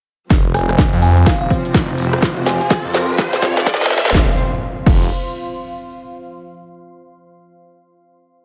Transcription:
0.30 F1 C3 F3 C4 F4, kick, snare, closed hi-hat, riser
0.54 G#5, cross-stick, open hi-hat
0.59 C5
0.66 F1 F5 C6, cross-stick, closed hi-hat
0.78 kick, snare, closed hi-hat
0.93 F2, closed hi-hat
1.02 G#5, open hi-hat
1.17 closed hi-hat
1.26 D#1 F5, kick, snare, closed hi-hat
1.41 F5
1.50 kick, open hi-hat
1.65 closed hi-hat
1.74 F1, kick, snare, closed hi-hat
1.89 closed hi-hat
1.98 F1, open hi-hat
2.13 cross-stick, closed hi-hat
2.22 F1, kick, snare, closed hi-hat
2.46 G#5, snare, open hi-hat
2.61 G#5, closed hi-hat
2.70 kick, snare, closed hi-hat
2.85 F2, closed hi-hat
2.94 snare, open hi-hat
3.09 closed hi-hat
3.18 F2, kick, snare, closed hi-hat
3.33 snare
3.42 kick, snare, open hi-hat
3.57 F1, snare, closed hi-hat
3.66 kick, snare, closed hi-hat
3.74 snare
3.81 snare, closed hi-hat
3.86 snare
3.90 snare, open hi-hat
3.98 snare
4.05 F1, snare, closed hi-hat
4.10 snare
4.14 F1 F3 C4 F4 C5, kick, snare, impact
4.23 C5
4.31 F5
4.37 C6
4.86 F1, kick, crash

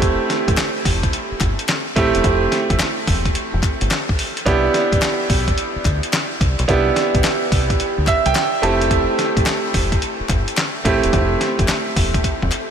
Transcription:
Already playing: F1 A3 C4 E4 G4
0.02 kick, closed hi-hat
0.30 snare, closed hi-hat
0.48 A1, kick, closed hi-hat
0.57 snare, clap, closed hi-hat
0.85 F1, kick, open hi-hat
1.03 kick, closed hi-hat
1.13 closed hi-hat
1.31 muted fingered electric bass stroke
1.41 G1, kick, clap, closed hi-hat
1.59 closed hi-hat
1.68 snare, clap, closed hi-hat
1.96 A1 A3 C4 E4 G4, kick, closed hi-hat
2.15 E1, closed hi-hat
2.24 F1, kick, closed hi-hat
2.52 snare, closed hi-hat
2.70 F1, kick, closed hi-hat
2.79 snare, clap, closed hi-hat
3.07 E1, kick, open hi-hat
3.25 kick, closed hi-hat
3.35 muted fingered electric bass stroke, closed hi-hat
3.54 F1
3.63 kick, clap, closed hi-hat
3.81 G1, closed hi-hat
3.91 snare, clap, closed hi-hat
4.09 kick
4.19 open hi-hat
4.37 closed hi-hat
4.45 C2 B3 D4 E4 G4, kick, closed hi-hat
4.74 snare, closed hi-hat
4.92 A1, kick, closed hi-hat
5.02 snare, clap, closed hi-hat
5.30 B1, kick, open hi-hat
5.48 kick, closed hi-hat
5.58 closed hi-hat
5.76 muted fingered electric bass stroke
5.85 D2, kick, clap, closed hi-hat
6.03 closed hi-hat
6.13 snare, clap, closed hi-hat
6.41 C2, kick, closed hi-hat
6.59 B1, closed hi-hat
6.68 C2 B3 D4 E4 G4, kick, closed hi-hat
6.96 snare, closed hi-hat
7.14 B1, kick, closed hi-hat
7.24 snare, clap, closed hi-hat
7.52 C2, kick, open hi-hat
7.70 kick, closed hi-hat
7.80 muted fingered electric bass stroke, closed hi-hat
7.98 D2
8.07 E5, kick, clap, closed hi-hat
8.26 C2 G5, closed hi-hat
8.35 G5, snare, clap, closed hi-hat
8.37 clap
8.62 F1 A3 C4 E4 G4 A5, closed hi-hat
8.81 closed hi-hat
8.91 kick, closed hi-hat
9.19 snare, closed hi-hat
9.37 A1, kick, closed hi-hat
9.46 snare, clap, closed hi-hat
9.74 F1, kick, open hi-hat
9.92 kick, closed hi-hat
10.02 closed hi-hat
10.20 muted fingered electric bass stroke
10.29 G1, kick, clap, closed hi-hat
10.48 closed hi-hat
10.57 snare, clap, closed hi-hat
10.59 clap
10.84 A1 A3 C4 E4 G4, kick, closed hi-hat
11.03 E1, closed hi-hat
11.13 F1, kick, closed hi-hat
11.41 snare, closed hi-hat
11.59 F1, kick, closed hi-hat
11.68 snare, clap, closed hi-hat
11.96 E1, kick, open hi-hat
12.14 kick, closed hi-hat
12.24 muted fingered electric bass stroke, kick, closed hi-hat
12.42 F1, kick
12.52 clap, closed hi-hat

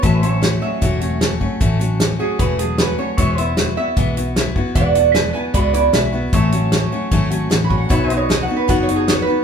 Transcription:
Already playing: C#5
0.02 A1 A2 E3 F#3 A3 C#4 F#4 B4 E5, kick, closed hi-hat
0.23 F#3 A3 C#4 F#4 E5, closed hi-hat
0.28 C#5
0.42 F#3 A3 C#4 F#4, snare, closed hi-hat
0.61 F#3 A3 C#4 F#4 E5
0.81 E1 A2 E3 F#3 A3 C#4 F#4, kick, closed hi-hat
1.01 F#3 A3 C#4 F#4, closed hi-hat
1.21 F#3 A3 C#4 F#4, snare, closed hi-hat
1.40 F#3 A3 C#4 F#4, kick
1.60 A1 A2 E3 F#3 A3 C#4 F#4, kick, closed hi-hat
1.80 F#3 A3 C#4 F#4, closed hi-hat
2.00 F#3 A3 C#4 F#4, snare, closed hi-hat
2.19 F#3 A3 C#4 F#4 G#4
2.39 E1 A2 E3 F#3 A3 C#4 F#4 B4, kick, closed hi-hat
2.59 F#3 A3 C#4 F#4 G#4, closed hi-hat
2.78 F#3 A3 C#4 F#4 B4, snare, closed hi-hat
2.98 F#3 A3 C#4 F#4 C#5
3.18 E1 E3 G#3 B3 E4 F#4 C#5 E5, kick, closed hi-hat
3.37 B3 E4 F#4 E5, closed hi-hat
3.43 B4
3.57 G#3 B3 E4 F#4, snare, closed hi-hat
3.77 B3 E4 F#4 E5
3.96 B1 E3 G#3 B3 E4 F#4, kick, closed hi-hat
4.17 B3 E4 F#4, closed hi-hat
4.36 G#3 B3 E4 F#4, snare, closed hi-hat
4.56 B3 E4 F#4, kick
4.75 E1 E3 G#3 B3 E4 F#4 D5 F#5, kick, closed hi-hat
4.95 B3 E4 F#4 D5 F#5, closed hi-hat
5.14 G#3 B3 E4 F#4 B4 G#5, snare, closed hi-hat
5.33 B3 E4 F#4 B4 G#5
5.54 C#2 E3 G#3 B3 E4 F#4 D5 B5, kick, closed hi-hat
5.73 B3 E4 F#4 D5 B5, closed hi-hat
5.93 B1 G#3 B3 E4 F#4 E5, snare, closed hi-hat
6.12 B3 E4 F#4
6.33 A1 A2 E3 F#3 A3 C#4 F#4 C#5 E5, kick, closed hi-hat
6.52 F#3 A3 C#4 F#4, closed hi-hat
6.72 F#3 A3 C#4 F#4, snare, closed hi-hat
6.92 F#3 A3 C#4 F#4
7.11 G#1 A2 E3 F#3 A3 C#4 F#4, kick, closed hi-hat
7.30 F#3 A3 C#4 F#4, closed hi-hat
7.50 A1 F#3 A3 C#4 F#4, snare, closed hi-hat
7.64 B5
7.69 F#3 A3 C#4 F#4, kick
7.78 F#5
7.89 B1 B2 F#3 B3 D#4 F#4 C#5 E5 B5, kick, closed hi-hat
8.04 G#5
8.10 B3 D#4 F#4 D#5, closed hi-hat
8.15 B4 C#5
8.29 F#3 B3 D#4 F#4 G#5, snare, closed hi-hat
8.43 F#5
8.48 B3 D#4 F#4
8.57 B4
8.68 F#1 B2 F#3 B3 D#4 F#4 F#5, kick, closed hi-hat
8.83 C#5
8.88 B3 D#4 F#4, closed hi-hat
8.96 G#4
9.08 F#3 B3 D#4 F#4 C#5, snare, closed hi-hat
9.22 B4
9.27 B3 D#4 F#4

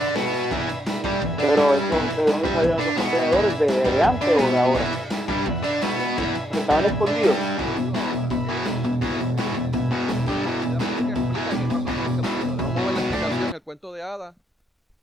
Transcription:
Already playing: D3
0.00 D4, tambourine
0.15 B2 B3 B4 E5 G#5, snare, ride, tambourine
0.26 tambourine
0.34 ride, tambourine
0.51 E2 E3 B4 E5 G#5, kick, ride
0.61 tambourine
0.69 muted overdriven electric guitar stroke, ride, tambourine
0.79 tambourine
0.86 B4 E5 B5, snare, ride, tambourine
0.97 tambourine
1.04 G2 G3 B4, kick, ride, tambourine
1.08 E5 G#5
1.16 tambourine
1.22 E2 B4 E5 G#5, kick, ride, tambourine
1.39 D3 D4, ride, tambourine
1.50 tambourine
1.56 G2 G3 B4 E5 G#5, snare, ride, tambourine
1.68 tambourine
1.74 ride, tambourine
1.91 E2 E3 B4 E5 G#5, kick, tambourine, crash
2.03 tambourine
2.09 muted overdriven electric guitar stroke, ride, tambourine
2.27 B4 E5 G#5, snare, ride, tambourine
2.43 G2 G3 B4 E5 B5, kick, ride, tambourine
2.56 tambourine
2.62 E2 B4 E5 G#5, kick, ride
2.79 D3 D4, ride, tambourine
2.97 B2 B3 B4 E5 G#5, snare, ride, tambourine
3.08 tambourine
3.15 ride, tambourine
3.32 E2 E3 B4 G#5, kick, ride, tambourine
3.36 E5
3.43 tambourine
3.50 muted overdriven electric guitar stroke, ride, tambourine
3.68 B4 E5 G#5, snare, ride, tambourine
3.84 G2 G3 B4 E5 G#5, kick, ride
3.96 tambourine
4.03 E2 B4 E5 G#5, kick, ride
4.13 tambourine
4.21 D3 D4, ride, tambourine
4.38 B2 B3 B4 E5 G#5, snare, ride, tambourine
4.47 tambourine
4.57 ride
4.75 E2 E3 B4 E5 G#5, kick, crash, tambourine
4.84 tambourine
4.92 muted overdriven electric guitar stroke, ride, tambourine
5.10 B4 E5 G#5, snare, ride, tambourine
5.28 G2 G3 B4 E5 G#5, kick, ride
5.39 tambourine
5.45 E2 B4 E5 F#5, kick, ride
5.55 tambourine
5.63 D3 D4, ride, tambourine
5.81 B2 B3 B4 E5 G#5, snare, ride, tambourine
5.90 tambourine
6.00 ride, tambourine
6.16 E2 E3 B4 E5 G#5, kick, ride
6.35 muted overdriven electric guitar stroke, ride, tambourine
6.50 B4 E5 G#5, snare, ride, tambourine
6.63 tambourine
6.70 G2 G3 B4 E5 G#5, kick, ride
6.88 E2 B4 E5 G#5, kick, ride, tambourine
7.00 tambourine
7.06 D3 D4, ride
7.16 tambourine
7.23 G2 G3 B4 E5 G#5, snare, ride, tambourine
7.33 tambourine
7.41 ride, tambourine
7.58 E2 B2 E3 B4, kick, open hi-hat
7.62 E5 G#5
7.77 E2 B2, tambourine
7.94 E2 B2 E3, snare, open hi-hat, tambourine
7.99 B4 E5 G#5
8.12 E2 B2, tambourine
8.30 E2 B2 B4 E5 B5, kick, open hi-hat, tambourine
8.48 E2 B2 E3
8.65 E2 B2 B4 E5 G#5, snare, open hi-hat, tambourine
8.84 E2 B2, tambourine
9.01 E2 B2 E3 B4 E5 G#5, kick, open hi-hat
9.20 E2 B2, tambourine
9.37 E2 B2 E3 B4 E5 G#5, snare, open hi-hat, tambourine
9.55 E2 B2, tambourine
9.72 E2 B2 B4 E5 G#5, kick, open hi-hat, tambourine
9.90 E2 B2 E3, tambourine
10.07 E2 B2 B4 E5 G#5, snare, open hi-hat, tambourine
10.26 G2 D3 G3 G4 D5 G5, kick, tambourine
10.43 E2 B2 G#4 B4 E5, open hi-hat
10.47 E3
10.62 E2 B2, tambourine
10.79 E2 B2 E3 G#4 B4 E5, snare, open hi-hat, tambourine
10.97 E2 B2, tambourine
11.13 E2 B2 G#4 B4 E5, kick, open hi-hat, tambourine
11.32 E2 B2 E3, tambourine
11.50 E2 B2 G#4 B4 D5, snare, open hi-hat, tambourine
11.70 E2 B2, tambourine
11.86 E2 B2 E3 G#4 B4 D5, kick, open hi-hat, tambourine
12.05 E2 B2, tambourine
12.23 E2 B2 E3 G#4 B4 E5, snare, open hi-hat, tambourine
12.41 E2 B2, tambourine
12.59 E2 B2 G#4 B4 E5, kick, open hi-hat, tambourine
12.76 E2 B2 E3, tambourine
12.94 B2 F#3 B3 F#4 B4 F#5, snare, open hi-hat, tambourine
13.12 D3 A3 D4 A4 D5, kick, tambourine
13.29 E2 B2 E3 E4 G#4 B4, open hi-hat
13.48 E2, tambourine

